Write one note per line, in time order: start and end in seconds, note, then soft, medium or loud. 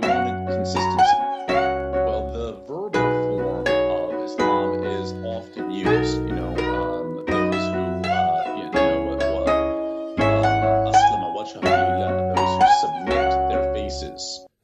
0.02 0.98 F#2 medium
0.02 0.47 C#4 medium
0.02 0.47 F#4 medium
0.02 0.48 A#4 medium
0.02 0.45 C#5 medium
0.02 0.78 F#5 medium
0.47 0.73 C#4 soft
0.47 0.74 F#4 soft
0.47 0.75 C#5 soft
0.74 1.20 C#4 medium
0.74 1.19 F#4 soft
0.74 1.20 A#4 soft
0.74 1.18 C#5 medium
0.74 0.97 A#5 medium
0.99 1.48 G#5 medium
1.20 1.47 C#4 soft
1.20 1.47 F#4 soft
1.20 1.48 C#5 soft
1.48 2.42 C#2 medium
1.48 1.94 C#4 medium
1.48 1.93 F#4 medium
1.48 1.93 A#4 medium
1.48 1.92 C#5 medium
1.48 2.62 F#5 medium
1.93 2.93 C#4 soft
1.93 2.94 F#4 soft
1.93 2.93 C#5 soft
2.93 3.88 B1 medium
2.93 3.39 D#4 medium
2.93 3.38 F#4 medium
2.93 3.38 G#4 medium
2.93 3.68 B4 medium
2.93 3.37 B4 medium
3.38 3.65 D#4 soft
3.38 3.66 F#4 soft
3.38 3.66 B4 medium
3.66 4.11 D#4 soft
3.66 4.10 F#4 medium
3.66 4.11 G#4 soft
3.66 4.09 B4 medium
3.66 4.39 C#5 medium
4.10 4.37 D#4 soft
4.10 4.38 F#4 soft
4.10 4.38 B4 soft
4.38 5.33 F#2 medium
4.38 4.83 D#4 medium
4.38 4.83 F#4 medium
4.38 4.83 G#4 medium
4.38 4.82 B4 medium
4.38 5.52 B4 medium
4.83 5.58 D#4 soft
4.83 5.58 F#4 soft
4.83 5.56 B4 medium
5.56 5.84 D#4 soft
5.56 5.84 F#4 soft
5.56 5.84 B4 soft
5.83 6.78 B1 medium
5.83 6.29 D#4 medium
5.83 6.29 F#4 medium
5.83 6.29 A#4 medium
5.83 6.58 A#4 medium
6.30 6.54 D#4 soft
6.30 6.54 F#4 soft
6.55 7.26 D#4 soft
6.55 7.27 F#4 medium
6.55 6.69 A#4 medium
6.55 7.27 B4 medium
6.69 7.31 B4 medium
7.27 8.22 F#2 medium
7.27 7.73 D#4 medium
7.27 7.72 F#4 medium
7.27 7.73 A#4 medium
7.27 7.71 B4 medium
7.31 7.51 D#5 medium
7.52 8.03 E5 medium
7.73 8.45 F#4 soft
7.73 8.44 B4 soft
8.04 8.46 F#5 medium
8.45 8.73 D#4 soft
8.45 8.74 F#4 soft
8.45 8.73 B4 soft
8.45 8.57 E5 medium
8.72 9.67 C#2 medium
8.72 9.18 C#4 medium
8.72 9.18 E4 medium
8.72 9.18 G#4 medium
8.72 9.17 C#5 medium
8.72 9.19 C#5 medium
9.18 9.45 C#4 soft
9.18 9.46 E4 soft
9.18 9.46 C#5 medium
9.18 9.48 C#5 medium
9.46 10.18 C#4 medium
9.46 10.18 E4 medium
9.46 10.16 G#4 soft
9.46 10.19 C#5 medium
9.46 10.20 D#5 medium
10.17 11.12 G#1 medium
10.17 10.63 C#4 medium
10.17 10.61 E4 medium
10.17 10.63 G#4 medium
10.17 10.60 C#5 medium
10.17 10.43 E5 medium
10.43 10.93 F#5 medium
10.62 11.62 C#4 soft
10.62 11.62 E4 soft
10.62 11.62 C#5 medium
10.94 11.47 G#5 medium
11.62 12.57 F#2 medium
11.62 12.08 C#4 medium
11.62 12.07 F#4 medium
11.62 12.07 A#4 medium
11.62 12.06 C#5 medium
11.62 12.39 F#5 loud
12.07 12.33 C#4 soft
12.07 12.34 F#4 soft
12.07 12.35 C#5 medium
12.34 13.05 C#4 medium
12.34 13.07 F#4 medium
12.34 13.05 A#4 medium
12.34 13.07 C#5 medium
12.34 12.59 A#5 loud
12.61 13.10 G#5 medium
13.06 14.02 C#2 medium
13.06 13.52 C#4 medium
13.06 13.52 F#4 medium
13.06 13.52 A#4 medium
13.06 13.51 C#5 medium
13.11 14.23 F#5 medium
13.53 14.47 C#4 soft
13.53 14.47 F#4 soft
13.53 14.47 C#5 soft